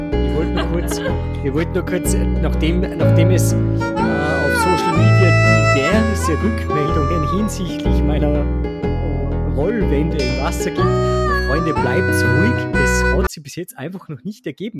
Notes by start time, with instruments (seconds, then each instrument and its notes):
Already playing: steel-string acoustic guitar E2 D4 G#4
0.12 upright bass B1, steel-string acoustic guitar E2 G#4
0.42 steel-string acoustic guitar D4
0.61 steel-string acoustic guitar E2
0.91 steel-string acoustic guitar G#4
1.08 upright bass E1, steel-string acoustic guitar E2 G#4
1.57 steel-string acoustic guitar E2
1.87 steel-string acoustic guitar D4
2.04 upright bass B1, steel-string acoustic guitar E2 G#4
2.36 steel-string acoustic guitar D4
2.53 steel-string acoustic guitar E2
2.83 steel-string acoustic guitar G#4
2.99 upright bass A1, steel-string acoustic guitar A2 E3 G3 C#4 G4
3.49 steel-string acoustic guitar A2
3.80 steel-string acoustic guitar C#4, harmonica A#4
3.97 upright bass E2, steel-string acoustic guitar A2 G4, harmonica B4
4.29 steel-string acoustic guitar C#4
4.47 steel-string acoustic guitar A2
4.63 harmonica A4
4.78 steel-string acoustic guitar G4
4.92 upright bass A1, steel-string acoustic guitar A2, harmonica E5
4.97 steel-string acoustic guitar G4
5.44 steel-string acoustic guitar A2
5.77 steel-string acoustic guitar G4
5.89 upright bass E2, steel-string acoustic guitar A2, harmonica C#5
5.93 steel-string acoustic guitar G4
6.20 steel-string acoustic guitar G4, harmonica C#5
6.40 steel-string acoustic guitar A2
6.68 steel-string acoustic guitar G4, harmonica D5
6.88 upright bass E1, steel-string acoustic guitar E2 G#4
7.32 harmonica C#5
7.38 steel-string acoustic guitar E2
7.69 steel-string acoustic guitar D4
7.84 upright bass B1, steel-string acoustic guitar E2 G#4
8.19 steel-string acoustic guitar D4
8.35 steel-string acoustic guitar E2
8.64 steel-string acoustic guitar G#4
8.82 upright bass E1, steel-string acoustic guitar E2 G#4
9.32 steel-string acoustic guitar E2
9.63 steel-string acoustic guitar D4
9.81 upright bass B1, steel-string acoustic guitar E2 G#4
10.11 steel-string acoustic guitar B3
10.19 steel-string acoustic guitar D4
10.30 steel-string acoustic guitar E2
10.60 steel-string acoustic guitar G#4
10.77 upright bass B1, steel-string acoustic guitar B2 F#4, harmonica D#5
11.28 steel-string acoustic guitar B2
11.33 harmonica C#5
11.57 steel-string acoustic guitar D#4, harmonica D5
11.75 upright bass F#2, steel-string acoustic guitar B2 F#4, harmonica B4
12.08 steel-string acoustic guitar D#4
12.24 steel-string acoustic guitar B2
12.56 steel-string acoustic guitar F#4
12.73 upright bass B1, steel-string acoustic guitar B2 F#4, harmonica B4
13.04 harmonica B4
13.21 steel-string acoustic guitar B2, harmonica A4 B4 D5